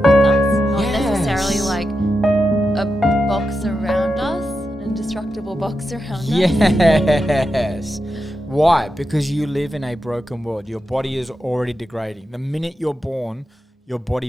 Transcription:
0.04 C#2 C#5
0.52 G#3
1.00 C#4
1.49 G#3
1.99 G#2
2.24 D#5
2.51 G#3
3.02 C#2 F5
3.62 A3
3.89 C#5
4.22 C#4
4.86 A3
5.54 C#3
6.27 A3
6.49 C#2
6.56 G#2
6.63 F3
6.70 G#3
6.77 C#4
6.84 F4
6.90 C#5

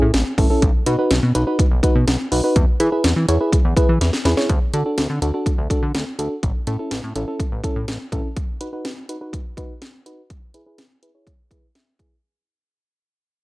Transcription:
0.02 A2
0.14 A1, snare, closed hi-hat
0.38 A1 C#4 E4 A4, kick, open hi-hat
0.50 C#4 E4 A4
0.62 B1, kick, closed hi-hat
0.86 B2 D#4 F#4 B4, closed hi-hat
0.99 D#4 F#4 B4
1.11 B1, snare, closed hi-hat
1.23 B2
1.35 B1 D#4 F#4 B4, closed hi-hat
1.47 D#4 F#4 B4
1.59 kick, closed hi-hat
1.71 B1
1.83 D#4 F#4 B4, kick, closed hi-hat
1.95 B2
2.08 B1, snare, closed hi-hat
2.32 B1 D#4 F#4 B4, open hi-hat
2.44 D#4 F#4 B4
2.56 E2, kick, closed hi-hat
2.80 E3 E4 G#4 B4, closed hi-hat
2.92 E4 G#4 B4
3.04 E2, snare, closed hi-hat
3.16 E3
3.28 E2 E4 G#4 C#5, closed hi-hat
3.41 E4 G#4 B4
3.53 kick, closed hi-hat
3.65 E2
3.77 E4 G#4 B4, kick, closed hi-hat
3.89 E3
4.01 E2, snare, closed hi-hat
4.13 snare
4.25 E2 E4 G#4 B4, snare, closed hi-hat
4.37 E4 G#4 C#5, snare
4.49 D2, kick, closed hi-hat
4.74 D3 D4 F#4 A4, closed hi-hat
4.86 D4 F#4 A4
4.98 D2, snare, closed hi-hat
5.10 D3
5.22 D2 D4 F#4 A4, closed hi-hat
5.34 D4 F#4 A4
5.46 kick, closed hi-hat
5.58 D2
5.70 D4 F#4 A4, kick, closed hi-hat
5.83 D3
5.95 D2, snare, closed hi-hat
6.19 D2 D4 F#4 A4, closed hi-hat
6.43 A1, kick, closed hi-hat
6.67 A2 C#4 E4 A4, closed hi-hat
6.79 C#4 E4 A4
6.91 A1, snare, closed hi-hat
7.04 A2
7.16 A1 C#4 E4 A4, closed hi-hat
7.28 C#4 E4 A4
7.40 kick, closed hi-hat
7.52 A1
7.64 C#4 E4 A4, kick, closed hi-hat
7.76 A2
7.88 A1, snare, closed hi-hat
8.12 A1 C#4 E4 A4, kick, closed hi-hat
8.37 kick, closed hi-hat
8.61 D#4 F#4 B4, closed hi-hat
8.73 D#4 F#4 B4
8.85 snare, closed hi-hat
9.09 D#4 F#4 B4, closed hi-hat
9.21 D#4 F#4 B4
9.33 kick, closed hi-hat
9.57 D#4 F#4 B4, kick, closed hi-hat
9.82 snare, closed hi-hat
10.06 D#4 F#4 B4, closed hi-hat
10.30 kick, closed hi-hat
10.54 E4 G#4 B4, closed hi-hat
10.66 E4 G#4 B4
10.78 snare, closed hi-hat
11.03 E4 G#4 B4, closed hi-hat
11.15 E4 G#4 C#5
11.27 kick, closed hi-hat
11.51 E4 G#4 B4, kick, closed hi-hat
11.75 E5, snare, closed hi-hat
11.99 E4 G#4 B4 G#5, kick, closed hi-hat

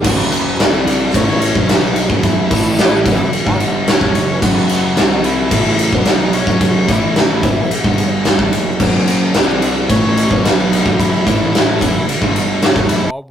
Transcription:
0.02 F#1 F#2 C#3 F#3 A3 F#4 A4, kick, crash
0.06 F#3
0.32 ride
0.58 C2 C3 G3 C4 G4 D5 G5, snare, ride
0.62 D4
0.87 ride
1.13 A1 A2 C#3 E3 F#3 A3 C#4 F#4 A4 C#5, kick, ride
1.41 C#4 C#5, ride
1.55 B1 B2 F#3 B3 F#5, kick
1.69 B3 B4, snare, ride
1.96 D#4 D#5, ride
2.09 F#1 F#2 C#3 F#3 A3 A4, kick
2.23 E4 E5, kick, ride
2.51 A1 A2 E3 A3 E4 E5, kick, ride
2.79 snare, ride
3.04 F#1 F#2 C#3 F#3 F#4 A4, kick, ride
3.19 F#1 F#2 C#3
3.33 muted overdriven electric guitar stroke, muted picked electric bass stroke, muted distorted electric guitar stroke, ride
3.46 G1 G2 D3 G3 D4 G4 G5, kick
3.60 ride
3.88 C#4 C#5, snare, ride
4.01 C2 C3 F#3 G3 A3 C#4 A4 C#5, kick
4.14 F#1 F#2 C#3, ride
4.42 F#1 F#2 C#3 F#3 F#4 F#5, kick, crash
4.69 ride
4.96 C2 C3 G3 C4 G4 G5, snare, ride
5.24 E4 E5, ride
5.49 A1 A2 C#3 E3 F#3 A3 F#4 A4, kick, ride
5.79 ride
5.91 B1 B2 F#3 B3 F#5, kick
6.05 D#4 D#5, snare, ride
6.33 C#4 C#5, ride
6.46 F#1 F#2 C#3 F#3 A3 A4, kick
6.61 kick, ride
6.88 A1 A2 E3 A3 E4 E5, kick, ride
6.94 E5
7.16 snare, ride
7.43 F#1 F#2 C#3 F#3 F#4 A4, kick, ride
7.56 F#1 F#2 C#3
7.70 muted picked electric bass stroke, muted overdriven electric guitar stroke, muted distorted electric guitar stroke, ride
7.83 G1 G2 D3 G3 D4 G4 G5, kick
7.98 ride
8.25 snare, ride
8.39 C2 C3 F#3 G3 A3 C#4 A4 C#5, kick
8.52 F#1 F#2 C#3, ride
8.79 F#1 F#2 C#3 F#3, kick, crash
9.08 ride
9.33 C2 C3 G3 C4 G4 G5, snare, ride
9.37 D4 D5
9.62 D4 D5, ride
9.88 A1 A2 C#3 E3 F#3 A3 C#4 F#4 A4 C#5, kick, ride
10.17 ride
10.30 B1 B2 F#3 B3 F#5, kick
10.44 B3 B4, snare, ride
10.73 snare, ride
10.84 F#1 F#2 C#3 F#3 A3 A4, kick
10.88 C#3
10.98 E4 E5, kick, ride
11.26 A1 A2 E3 A3 E4 E5, kick, ride
11.55 snare, ride
11.80 F#1 F#2 C#3 F#3 A3 F#4 A4, kick, ride
11.93 F#1 F#2 C#3
12.07 muted overdriven electric guitar stroke, muted distorted electric guitar stroke, muted picked electric bass stroke, ride
12.21 G1 G2 D3 G3 D4 G4 G5, kick
12.36 ride
12.62 C#4 C#5, snare, ride
12.73 C2 C3 F#3 G3 A3 C#4 A4 C#5, kick
12.88 F#1 F#2 C#3 E4 E5, snare, ride

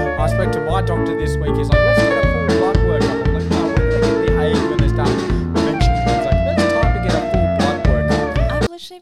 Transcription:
0.05 C#5
0.18 A1 E5
0.31 D5
0.44 A3 D4 F4 A#4
0.70 A1 A#4
0.81 A4
0.96 A3 C#4 E4
1.21 C#2
1.47 A1 A3 C#4 G4
1.72 A1 D5, kick
1.97 A3 C#4 E4, snare
2.10 C#5
2.23 E2, kick
2.48 A3 C#4 E4 A4, snare
2.62 snare
2.74 A1 A4, kick
3.00 A3 C#4 G4, snare
3.25 E2, kick
3.38 snare
3.50 A3 C#4 E4, snare
3.64 C#5, snare
3.77 A1 A#4, kick
3.90 snare
4.02 A3 C#4 E4, snare
4.07 A#4
4.16 A4
4.28 E2, kick
4.52 A3 C#4 E4 F4, snare
4.79 A1 F4, kick
5.03 A3 C#4 G4, snare
5.17 snare
5.30 E2, kick
5.54 A3 C#4 E4, snare
5.73 G5
5.79 A#1 F5, kick
5.94 snare
6.06 A#3 D4 F4, snare
6.19 E5
6.32 F2, kick
6.57 A#3 D4 E4 D5, snare
6.71 snare
6.83 A#1 F5, kick
7.08 A#3 D4 F4, snare
7.14 F5
7.21 E5
7.34 F2, kick
7.59 A#3 D4 F4 C#5, snare
7.78 E5
7.85 D2 D5, kick
8.09 A3 D4 F4, snare
8.24 C#5
8.36 A#1 E5, kick
8.49 D5
8.61 A3 D4 G4 A#4, snare

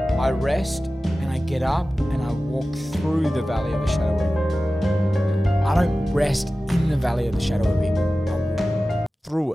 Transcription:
Already playing: C3 G3 A#3 C4 G4 G#4 A#4 C5 D#5 F5 G5
0.08 C2 E3 G3 A#3 C4 E4 E5, kick, closed hi-hat
0.41 closed hi-hat
0.72 closed hi-hat
1.04 E2, snare, closed hi-hat
1.35 closed hi-hat
1.67 C2, kick, closed hi-hat
1.96 D2 D3 G#3 D4 F4 G#4 D5, kick, closed hi-hat
2.00 C4
2.29 closed hi-hat
2.61 closed hi-hat
2.93 F2, snare, closed hi-hat
3.24 D3 G#3 C4 D5, closed hi-hat
3.55 D2 C5, kick, closed hi-hat
3.73 D5
3.87 D#2 F3 G3 A#3 C#4 D#4 G4 D#5, kick, closed hi-hat
4.18 C#5, closed hi-hat
4.36 C5
4.50 A#4, closed hi-hat
4.82 G2 C5, snare, closed hi-hat
5.13 C#5, closed hi-hat
5.44 G1 F5, kick, closed hi-hat
5.62 G5
5.74 G#1 C3 G3 A#3 C4 D#5, kick, closed hi-hat
6.06 closed hi-hat
6.38 closed hi-hat
6.70 C2, snare, clap, closed hi-hat
7.01 closed hi-hat
7.32 G1 C3 G3 A#3, kick, closed hi-hat
7.63 F1 C3 D#3 G3 A3 F4 D#5, kick, closed hi-hat
7.95 C5, closed hi-hat
8.27 C#5, closed hi-hat
8.58 A1 D#5, snare, clap, closed hi-hat
8.89 F5, closed hi-hat

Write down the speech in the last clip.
I rest and I get up and I walk through the valley of the shadow of evil. Mm-hmm. I don't rest in the valley of the shadow of evil. I walk through